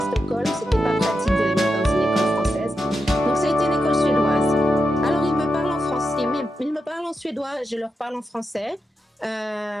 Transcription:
0.00 0.13 G2 medium
0.00 0.13 B4 medium
0.16 0.52 G1 medium
0.16 kick medium
0.44 0.56 G3 medium
0.44 0.57 B3 medium
0.44 0.57 E4 medium
0.44 snare medium
0.66 0.73 G2 medium
0.66 0.74 B4 medium
0.72 1.08 A1 medium
0.72 0.99 E2 medium
0.72 0.99 A4 loud
0.72 kick medium
1.00 1.28 G2 medium
1.00 1.12 A3 medium
1.00 1.12 D4 medium
1.00 1.13 E4 medium
1.00 1.27 B4 medium
1.00 snare medium
1.26 1.65 A1 medium
1.26 1.56 A2 medium
1.26 1.55 C#5 medium
1.26 kick medium
1.55 1.85 A2 medium
1.55 1.69 A3 medium
1.55 1.69 C#4 medium
1.55 1.70 E4 medium
1.55 1.86 C#5 loud
1.55 snare medium
1.84 2.05 D2 medium
1.84 2.77 A2 medium
1.84 2.76 D5 medium
1.84 kick medium
2.14 2.42 A1 medium
2.14 2.28 A3 medium
2.14 2.28 D4 medium
2.14 2.28 F#4 medium
2.14 snare medium
2.45 2.74 B1 medium
2.45 kick medium
2.45 snare soft
2.76 3.05 C#2 medium
2.76 2.90 A3 medium
2.76 2.91 D4 medium
2.76 2.91 F#4 medium
2.76 snare soft
2.92 snare medium
3.07 6.41 D2 loud
3.07 6.41 A2 medium
3.07 6.41 A3 medium
3.07 6.41 D4 medium
3.07 6.41 F#4 medium
3.07 6.40 D5 medium
3.07 kick medium
3.07 snare medium
3.07 ride bell medium

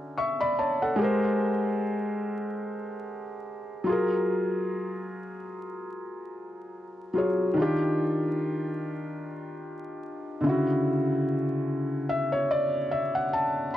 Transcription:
0.00 0.52 D3 medium
0.00 0.53 C#4 medium
0.00 0.54 F#4 medium
0.18 0.40 E5 medium
0.18 0.39 C#6 medium
0.40 0.57 D5 medium
0.40 0.57 B5 medium
0.59 0.81 C#5 soft
0.59 0.80 A5 medium
0.82 1.21 A4 medium
0.82 1.21 F#5 medium
0.96 3.81 G#3 medium
0.96 3.82 G4 medium
1.01 3.84 A#4 medium
1.01 3.85 C5 medium
3.84 7.10 F#3 medium
3.84 7.11 F4 medium
3.89 7.13 G#4 medium
3.89 7.14 A#4 medium
7.14 7.55 F#3 soft
7.14 7.56 F4 soft
7.14 7.57 G#4 soft
7.18 7.58 C#5 medium
7.54 10.39 D#3 medium
7.54 10.40 D4 medium
7.59 10.41 F4 medium
7.59 10.43 G4 medium
10.41 13.69 C#3 medium
10.41 13.67 D3 medium
10.47 13.70 E4 medium
10.47 13.71 F#4 medium
12.09 12.30 E5 medium
12.32 12.48 C#5 medium
12.51 12.88 D5 medium
12.91 13.13 E5 medium
13.15 13.31 F#5 medium
13.33 13.71 A5 medium

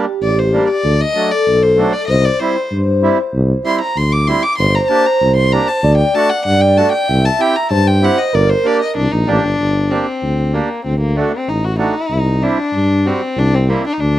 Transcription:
0.00 0.86 G4 medium
0.21 0.59 A1 medium
0.21 0.40 D5 medium
0.39 0.68 C5 medium
0.53 0.68 G3 medium
0.53 0.68 A#3 soft
0.53 0.69 D4 medium
0.69 1.02 D5 medium
0.84 1.03 D2 medium
0.84 2.11 A4 loud
1.01 1.33 D#5 loud
1.15 1.31 F#3 medium
1.15 1.30 A3 medium
1.15 1.31 D4 medium
1.31 1.64 D5 medium
1.47 1.84 B1 medium
1.63 1.94 C5 medium
1.77 1.93 F#3 medium
1.77 1.93 A3 medium
1.77 1.93 D4 medium
1.93 2.07 D5 loud
2.08 2.28 C2 loud
2.08 4.28 C5 loud
2.08 2.26 D#5 loud
2.25 2.41 D5 medium
2.40 2.56 G3 medium
2.40 2.56 C4 medium
2.40 2.56 E4 medium
2.40 2.71 C5 medium
2.71 3.09 G2 medium
3.02 3.18 G3 medium
3.02 3.18 C4 medium
3.02 3.18 E4 medium
3.34 3.53 C2 loud
3.64 3.80 G3 medium
3.64 3.80 C4 medium
3.64 3.81 E4 medium
3.64 3.80 C6 medium
3.81 3.99 A#5 medium
3.96 4.34 D2 medium
3.96 4.14 C6 medium
4.12 4.29 D6 medium
4.27 4.43 G3 medium
4.27 4.43 C4 soft
4.27 4.43 E4 medium
4.27 4.44 C6 medium
4.42 4.58 D6 loud
4.58 4.77 G1 loud
4.58 5.80 C5 loud
4.58 4.76 C6 loud
4.75 4.84 A#5 medium
4.84 4.90 A#5 medium
4.89 5.05 A#3 medium
4.89 5.05 D4 medium
4.89 5.06 G4 medium
4.89 5.07 A5 loud
5.06 5.36 A#5 loud
5.21 5.58 C2 medium
5.37 5.54 C6 medium
5.52 5.68 A#3 medium
5.52 5.68 D4 medium
5.52 5.68 G4 medium
5.52 5.69 A#5 loud
5.68 5.97 A5 medium
5.83 6.02 D2 loud
5.83 7.10 D5 loud
5.98 6.16 G5 medium
6.14 6.30 A3 medium
6.14 6.30 D4 medium
6.14 6.31 F#4 medium
6.14 6.31 A5 medium
6.30 6.45 F#5 loud
6.46 6.83 G2 medium
6.46 6.62 F#5 loud
6.61 6.79 G5 medium
6.77 6.93 A3 medium
6.77 6.93 D4 medium
6.77 6.93 F#4 medium
6.77 6.92 A5 loud
6.92 7.26 G5 loud
7.08 7.27 C2 loud
7.08 7.72 E5 loud
7.25 7.42 A5 medium
7.39 7.55 C4 medium
7.39 7.55 E4 medium
7.39 7.55 G4 medium
7.39 7.57 G5 loud
7.56 7.71 A#5 medium
7.71 8.08 G2 medium
7.71 8.33 C5 loud
7.71 7.89 A5 loud
7.87 8.06 G5 medium
8.02 8.18 C4 medium
8.02 8.18 E4 medium
8.02 8.18 G4 medium
8.02 8.20 F#5 medium
8.18 8.36 D#5 medium
8.33 8.52 G1 loud
8.33 9.23 A#4 loud
8.33 8.51 D5 medium
8.49 8.68 C5 medium
8.64 8.80 A#3 medium
8.64 8.81 D4 medium
8.64 8.81 G4 medium
8.64 8.81 D5 medium
8.81 8.96 D#5 medium
8.96 9.10 C2 medium
8.96 9.13 D4 medium
9.12 9.26 A#1 medium
9.12 9.30 D#4 medium
9.27 9.42 A1 loud
9.27 9.43 A#3 medium
9.27 9.43 D4 soft
9.27 9.93 D4 loud
9.27 9.44 G4 medium
9.43 9.58 G1 medium
9.59 9.97 G1 medium
9.90 10.06 A#3 medium
9.90 10.56 C4 medium
9.90 10.06 D4 medium
9.90 10.07 G4 medium
10.22 10.60 D2 medium
10.53 10.69 A#3 medium
10.53 10.84 A#3 medium
10.53 10.69 D4 soft
10.53 10.69 G4 medium
10.85 11.23 D2 medium
10.85 11.00 C4 medium
11.00 11.18 A#3 medium
11.16 11.32 A3 medium
11.16 11.31 A3 medium
11.16 11.32 D4 medium
11.16 11.32 F#4 medium
11.32 11.50 C4 medium
11.48 11.86 A1 medium
11.48 11.66 D#4 medium
11.64 11.79 F#4 medium
11.78 11.94 A3 medium
11.78 11.95 D4 soft
11.78 12.45 D#4 medium
11.78 11.95 F#4 medium
12.10 12.48 C2 medium
12.41 12.58 G3 medium
12.41 12.58 C4 medium
12.41 13.08 D4 medium
12.41 12.58 E4 medium
12.73 13.12 G2 medium
13.05 13.21 G3 soft
13.05 13.21 C4 soft
13.05 13.40 C4 medium
13.05 13.22 F#4 medium
13.37 13.75 C2 loud
13.37 13.56 D4 loud
13.54 13.71 C4 medium
13.68 13.84 G3 medium
13.68 13.85 A#3 medium
13.68 13.85 C4 medium
13.68 13.85 E4 medium
13.86 13.94 D4 medium
13.93 14.02 D#4 medium
14.00 14.19 D2 medium
14.00 14.19 D4 medium

